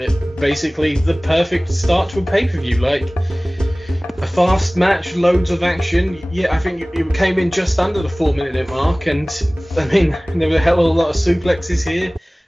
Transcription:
0.07 bombo low loud
0.07 cowbell medium
0.07 djembe bass medium
0.07 shekere medium
0.21 cowbell medium
0.21 djembe tone medium
0.38 bombo rim soft
0.38 djembe slap medium
0.38 djembe tone medium
0.38 shekere soft
0.51 bombo rim medium
0.51 cowbell medium
0.81 bombo rim soft
0.81 cowbell medium
0.81 djembe slap soft
0.81 djembe tone medium
0.95 bombo low loud
0.95 djembe slap medium
0.95 djembe bass medium
0.95 shekere medium
1.11 cowbell medium
1.11 djembe slap soft
1.11 djembe tone medium
1.24 cowbell medium
1.24 djembe slap soft
1.24 djembe tone medium
1.40 bombo rim medium
1.53 cowbell medium
1.53 djembe slap medium
1.53 djembe tone medium
1.69 djembe tone medium
1.69 djembe bass medium
1.83 bombo low loud
1.83 cowbell medium
1.83 djembe tone medium
1.83 djembe bass medium
1.83 shekere medium
1.98 cowbell medium
1.98 djembe tone medium
2.13 bombo rim soft
2.13 djembe slap medium
2.13 djembe tone medium
2.13 shekere soft
2.27 bombo rim medium
2.27 cowbell medium
2.27 djembe tone medium
2.43 djembe bass medium
2.57 bombo rim soft
2.57 cowbell medium
2.57 djembe slap soft
2.57 djembe tone medium
2.71 bombo low loud
2.71 djembe slap medium
2.71 djembe tone medium
2.71 djembe bass medium
2.71 shekere medium
2.86 cowbell medium
2.86 djembe slap soft
3.01 cowbell medium
3.01 djembe slap soft
3.01 djembe tone medium
3.16 bombo rim medium
3.16 djembe bass medium
3.30 cowbell medium
3.30 djembe slap medium
3.30 djembe tone medium
3.45 djembe tone medium
3.60 bombo low loud
3.60 cowbell medium
3.60 djembe tone loud
3.60 djembe bass medium
3.60 shekere medium
3.75 cowbell medium
3.89 djembe slap medium
3.89 djembe tone medium
3.89 djembe tone loud
4.03 bombo rim medium
4.03 cowbell soft
4.03 djembe slap soft
4.18 bombo rim soft
4.18 djembe tone loud
4.33 cowbell soft
4.33 djembe slap soft
4.33 djembe tone medium
4.33 shekere soft
4.47 bombo low loud
4.47 djembe slap medium
4.47 djembe tone loud
4.47 djembe bass medium
4.47 shekere medium
4.61 bombo rim soft
4.61 cowbell medium
4.61 djembe slap soft
4.61 djembe tone loud
4.77 bombo rim soft
4.77 cowbell medium
4.77 djembe slap soft
4.77 djembe tone medium
4.91 bombo rim medium
4.91 djembe slap loud
4.91 djembe slap soft
5.06 bombo rim soft
5.06 cowbell medium
5.06 djembe slap medium
5.20 djembe tone medium
5.34 bombo rim soft
5.34 bombo low loud
5.34 cowbell medium
5.34 djembe tone loud
5.34 djembe bass medium
5.49 cowbell medium
5.49 djembe slap medium
5.64 djembe slap medium
5.64 djembe tone medium
5.79 bombo rim medium
5.79 cowbell medium
5.79 djembe tone loud
5.94 bombo low loud
5.94 djembe slap medium
6.08 cowbell medium
6.08 djembe tone medium
6.23 bombo rim soft
6.23 djembe slap medium
6.23 djembe bass medium
6.37 cowbell soft
6.37 djembe slap soft
6.52 bombo rim soft
6.52 bombo low loud
6.52 cowbell medium
6.52 djembe slap soft
6.52 djembe tone medium
6.66 bombo rim medium
6.81 cowbell medium
6.81 djembe slap medium
6.96 djembe slap loud
6.96 djembe tone medium
7.10 bombo rim soft
7.10 bombo low loud
7.10 cowbell medium
7.10 djembe tone medium
7.10 djembe bass medium
7.24 bombo rim soft
7.24 cowbell medium
7.38 djembe slap medium
7.38 djembe tone medium
7.53 bombo rim medium
7.53 cowbell medium
7.67 bombo low loud
7.67 djembe tone medium
7.82 cowbell medium
7.82 djembe slap loud
7.82 djembe tone medium
7.96 bombo rim soft
7.96 djembe slap medium
7.96 djembe tone medium
7.96 djembe bass medium
8.11 cowbell medium
8.11 djembe slap soft
8.25 bombo rim soft
8.25 bombo low medium
8.25 cowbell soft
8.25 djembe slap soft
8.25 djembe slap medium
8.25 djembe tone medium
8.41 bombo rim medium
8.54 cowbell medium
8.54 djembe slap medium
8.54 djembe tone medium
8.68 djembe slap loud
8.68 djembe tone medium
8.83 bombo rim soft
8.83 bombo low loud
8.83 cowbell medium
8.83 djembe tone medium
8.83 djembe bass medium
8.99 bombo rim soft
9.12 djembe slap medium
9.12 djembe tone medium
9.27 bombo rim medium
9.27 cowbell soft
9.41 bombo low loud
9.41 djembe tone medium
9.56 cowbell soft
9.56 djembe tone medium
9.70 bombo rim soft
9.70 djembe slap medium
9.70 djembe bass medium
9.85 cowbell soft
9.85 djembe slap soft
9.99 bombo rim soft
9.99 bombo low medium
9.99 cowbell soft
9.99 djembe slap soft
9.99 djembe tone medium
10.14 bombo rim medium
10.28 cowbell soft
10.28 djembe slap medium
10.28 djembe tone medium
10.43 djembe tone medium
10.57 bombo low medium
10.57 cowbell medium
10.57 djembe bass medium
10.71 cowbell soft
10.71 djembe slap soft
10.71 djembe tone medium
10.85 djembe slap medium
10.85 djembe tone medium
10.99 bombo rim medium
10.99 cowbell soft
11.15 bombo low loud
11.15 djembe tone medium
11.27 cowbell soft
11.27 djembe slap soft
11.27 djembe tone medium
11.44 djembe slap medium
11.44 djembe bass medium
11.57 bombo rim soft
11.57 cowbell soft
11.57 djembe slap soft
11.71 bombo low loud
11.71 cowbell soft
11.71 djembe tone medium
11.87 bombo rim medium
11.87 djembe slap loud
12.01 bombo rim soft
12.01 cowbell medium
12.01 djembe slap medium

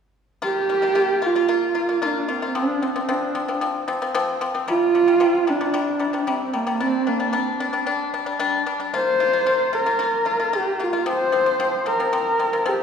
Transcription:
0.42 0.64 A#3 medium
0.42 0.64 F4 medium
0.42 1.28 G4 loud
0.69 0.80 A#3 medium
0.69 0.80 F4 medium
0.82 0.93 A#3 medium
0.82 0.93 F4 medium
0.95 1.17 A#3 medium
0.95 1.17 F4 medium
1.22 1.33 A#3 medium
1.22 1.33 F4 medium
1.26 2.07 F4 medium
1.35 1.46 A#3 medium
1.35 1.46 F4 medium
1.48 1.70 A#3 medium
1.48 1.70 F4 medium
1.75 1.86 A#3 medium
1.75 1.86 F4 medium
1.89 2.00 A#3 medium
1.89 2.00 F4 medium
2.02 2.23 A#3 medium
2.02 2.29 D4 medium
2.02 2.24 F4 loud
2.28 2.39 A#3 medium
2.28 2.58 C4 medium
2.28 2.39 F4 medium
2.42 2.53 A#3 medium
2.42 2.53 F4 medium
2.55 2.77 F3 medium
2.55 2.77 C4 medium
2.55 2.84 D4 medium
2.82 2.93 F3 medium
2.82 3.12 C4 medium
2.82 2.93 C4 medium
2.96 3.06 F3 medium
2.96 3.06 C4 medium
3.09 3.30 F3 medium
3.09 3.30 C4 loud
3.09 3.63 D4 medium
3.35 3.46 F3 medium
3.35 3.46 C4 medium
3.48 3.59 F3 medium
3.48 3.59 C4 medium
3.61 3.83 F3 medium
3.61 3.83 C4 medium
3.88 3.99 F3 medium
3.88 3.99 C4 medium
4.02 4.12 F3 medium
4.02 4.12 C4 medium
4.15 4.36 F3 loud
4.15 4.36 C4 loud
4.41 4.52 F3 medium
4.41 4.52 C4 medium
4.54 4.65 F3 medium
4.54 4.66 C4 medium
4.68 4.89 C3 medium
4.68 4.90 G3 medium
4.68 5.50 F4 loud
4.95 5.06 C3 medium
4.95 5.05 G3 medium
5.08 5.19 C3 medium
5.08 5.19 G3 medium
5.20 5.42 C3 medium
5.20 5.42 G3 loud
5.47 5.58 C3 medium
5.47 5.58 G3 medium
5.47 6.22 D4 medium
5.61 5.72 C3 medium
5.61 5.72 G3 medium
5.74 5.95 C3 medium
5.74 5.95 G3 medium
5.99 6.11 C3 medium
5.99 6.11 G3 medium
6.13 6.25 C3 medium
6.13 6.25 G3 medium
6.22 6.30 D4 medium
6.27 6.49 C3 medium
6.27 6.49 G3 medium
6.27 6.56 C4 medium
6.53 6.65 C3 medium
6.53 6.65 G3 medium
6.53 6.82 A#3 medium
6.67 6.78 C3 medium
6.67 6.78 G3 medium
6.80 7.02 G3 medium
6.80 7.10 C4 medium
6.80 7.02 D4 medium
7.07 7.18 G3 medium
7.07 7.38 A#3 medium
7.07 7.18 D4 medium
7.20 7.31 G3 medium
7.20 7.31 D4 medium
7.33 7.55 G3 medium
7.33 7.89 C4 medium
7.33 7.55 D4 loud
7.60 7.71 G3 medium
7.60 7.71 D4 medium
7.73 7.84 G3 medium
7.73 7.84 D4 medium
7.86 8.08 G3 medium
7.86 8.08 D4 medium
8.14 8.24 G3 medium
8.14 8.24 D4 medium
8.26 8.37 G3 medium
8.26 8.37 D4 medium
8.39 8.61 G3 medium
8.39 8.61 D4 loud
8.66 8.77 G3 medium
8.66 8.77 D4 medium
8.80 8.91 G3 medium
8.80 8.91 D4 medium
8.94 9.15 A#3 medium
8.94 9.15 F4 medium
8.94 9.75 C5 loud
9.20 9.31 A#3 medium
9.20 9.31 F4 medium
9.33 9.44 A#3 medium
9.33 9.44 F4 medium
9.46 9.68 A#3 medium
9.46 9.68 F4 medium
9.73 9.84 A#3 medium
9.73 9.84 F4 medium
9.73 10.57 A#4 medium
9.86 9.97 A#3 medium
9.86 9.97 F4 medium
9.99 10.21 A#3 medium
9.99 10.21 F4 medium
10.25 10.37 A#3 medium
10.25 10.37 F4 medium
10.39 10.50 A#3 medium
10.39 10.50 F4 medium
10.53 10.74 A#3 medium
10.53 10.74 F4 medium
10.53 10.84 G4 medium
10.80 10.90 A#3 medium
10.80 10.90 F4 medium
10.80 11.07 F4 medium
10.93 11.04 A#3 medium
10.93 11.04 F4 medium
11.06 11.27 F3 medium
11.06 11.27 C4 medium
11.06 11.89 C5 loud
11.32 11.43 F3 medium
11.32 11.43 C4 medium
11.46 11.57 F3 medium
11.46 11.57 C4 medium
11.60 11.81 F3 medium
11.60 11.81 C4 medium
11.86 11.97 F3 medium
11.86 11.97 C4 medium
11.86 12.70 A#4 medium
12.00 12.10 F3 medium
12.00 12.10 C4 medium
12.13 12.34 F3 medium
12.13 12.34 C4 medium
12.39 12.50 F3 medium
12.39 12.50 C4 medium
12.53 12.63 F3 medium
12.53 12.63 C4 medium
12.66 12.82 F3 medium
12.66 12.82 C4 medium
12.66 12.82 G4 medium

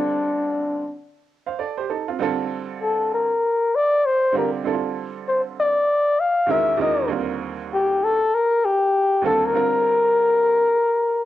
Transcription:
0.00 0.80 D3 medium
0.00 0.80 G3 medium
0.00 0.81 C4 medium
0.00 0.99 D4 medium
0.00 0.81 F4 medium
0.00 0.82 A4 medium
1.46 1.58 C5 medium
1.46 1.58 F5 medium
1.59 1.77 A4 soft
1.59 1.76 D5 medium
1.77 1.89 G4 medium
1.77 1.89 C5 medium
1.90 2.08 D#4 soft
1.90 2.07 A4 medium
2.08 2.19 C4 soft
2.08 2.20 F4 medium
2.19 3.25 D3 medium
2.19 3.26 G3 medium
2.19 3.26 C4 medium
2.19 3.27 F4 medium
2.19 3.27 A4 medium
2.83 3.10 A4 medium
3.14 3.77 A#4 medium
3.75 4.08 D5 loud
4.06 4.36 C5 loud
4.32 4.60 D3 medium
4.32 4.61 G3 medium
4.32 4.61 C4 medium
4.32 4.62 F4 medium
4.32 4.62 G4 medium
4.38 4.51 A#4 medium
4.63 5.70 D3 medium
4.63 5.70 G3 medium
4.63 5.71 C4 medium
4.63 4.74 E4 soft
4.63 5.72 A4 medium
4.73 5.75 F4 medium
5.29 5.42 C5 medium
5.60 6.22 D5 medium
6.20 6.53 F5 loud
6.46 6.74 E2 medium
6.46 6.75 D#3 medium
6.46 6.75 G#3 medium
6.46 6.76 C#4 medium
6.46 6.76 F#4 medium
6.46 6.76 A#4 medium
6.51 6.81 E5 loud
6.77 7.05 E2 medium
6.77 7.06 D#3 medium
6.77 7.06 G#3 medium
6.77 7.06 C#4 medium
6.77 7.07 F#4 medium
6.77 7.07 A#4 medium
6.82 7.09 D#5 medium
7.08 8.15 D#2 medium
7.08 8.15 D3 medium
7.08 8.15 G3 medium
7.08 8.16 C4 medium
7.08 8.16 F4 medium
7.12 8.17 A#4 medium
7.74 8.06 G4 loud
8.04 8.36 A4 loud
8.34 8.66 A#4 loud
8.65 9.25 G4 loud
9.22 9.50 D#2 medium
9.22 9.50 D3 medium
9.22 9.51 G3 medium
9.22 9.51 C4 medium
9.22 9.51 F4 medium
9.22 9.52 A4 medium
9.26 9.47 A4 medium
9.46 11.25 A#4 loud
9.53 10.59 D3 medium
9.53 10.60 G3 medium
9.53 10.61 C4 medium
9.53 10.61 F4 medium
9.53 10.61 A#4 medium

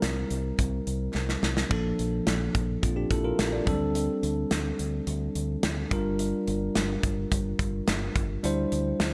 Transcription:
0.00 0.23 C2 medium
0.00 1.66 G3 medium
0.00 1.67 C4 medium
0.00 1.67 E4 medium
0.00 1.67 A#4 medium
0.00 snare loud
0.00 closed hi-hat medium
0.30 0.51 C2 medium
0.30 closed hi-hat medium
0.59 0.79 C2 loud
0.59 kick medium
0.59 closed hi-hat medium
0.87 1.07 C2 medium
0.87 closed hi-hat medium
1.15 1.35 C2 loud
1.15 snare medium
1.29 snare medium
1.43 1.63 C2 medium
1.43 snare medium
1.57 snare medium
1.69 1.91 A#1 medium
1.69 3.62 F3 medium
1.69 3.63 A#3 medium
1.69 2.81 D4 medium
1.69 2.81 A4 medium
1.69 kick loud
1.69 splash medium
1.99 2.19 A#1 medium
1.99 closed hi-hat medium
2.27 2.47 A#1 loud
2.27 snare loud
2.27 closed hi-hat medium
2.55 2.75 A#1 medium
2.55 kick medium
2.55 closed hi-hat medium
2.83 3.03 A#1 medium
2.83 2.96 C4 soft
2.83 2.96 F4 medium
2.83 kick medium
2.83 closed hi-hat medium
2.96 3.10 D4 medium
2.96 3.10 G4 medium
3.11 3.31 A#1 medium
3.11 3.24 E4 medium
3.11 3.24 A4 medium
3.11 kick medium
3.11 closed hi-hat medium
3.24 3.52 F4 medium
3.24 3.51 A#4 medium
3.39 3.59 A#1 loud
3.39 snare loud
3.39 closed hi-hat medium
3.53 3.67 A4 soft
3.53 3.79 D5 medium
3.65 4.07 D2 medium
3.65 3.73 F#3 medium
3.65 5.87 C4 medium
3.65 5.87 D4 medium
3.65 5.88 A4 medium
3.65 kick loud
3.65 closed hi-hat medium
3.72 5.89 G3 medium
3.95 closed hi-hat medium
4.23 4.43 D2 medium
4.23 closed hi-hat medium
4.51 4.71 D2 loud
4.51 snare loud
4.51 closed hi-hat medium
4.79 4.99 D2 medium
4.79 closed hi-hat medium
5.07 5.27 D2 loud
5.07 closed hi-hat medium
5.35 5.55 D2 medium
5.35 closed hi-hat medium
5.63 5.84 D2 loud
5.63 snare loud
5.63 closed hi-hat loud
5.90 6.32 G1 medium
5.90 8.11 G3 medium
5.90 8.12 D4 medium
5.90 8.12 F4 medium
5.90 8.12 A#4 medium
5.90 kick loud
5.90 closed hi-hat medium
6.19 closed hi-hat medium
6.47 6.68 G1 loud
6.47 closed hi-hat medium
6.75 6.96 G1 loud
6.75 snare loud
6.75 closed hi-hat medium
7.03 7.24 G1 loud
7.03 kick medium
7.03 closed hi-hat medium
7.32 7.52 G1 loud
7.32 kick medium
7.32 closed hi-hat medium
7.59 7.80 G1 medium
7.59 kick medium
7.59 closed hi-hat medium
7.88 8.08 G1 loud
7.88 snare loud
7.88 closed hi-hat medium
8.16 8.36 G1 loud
8.16 kick medium
8.16 closed hi-hat medium
8.43 8.64 D2 loud
8.43 9.13 G3 medium
8.43 9.13 D4 medium
8.43 9.13 E4 medium
8.43 9.13 C5 medium
8.43 closed hi-hat medium
8.72 8.92 D2 medium
8.72 closed hi-hat medium
9.00 9.13 D2 loud
9.00 snare loud
9.00 closed hi-hat medium

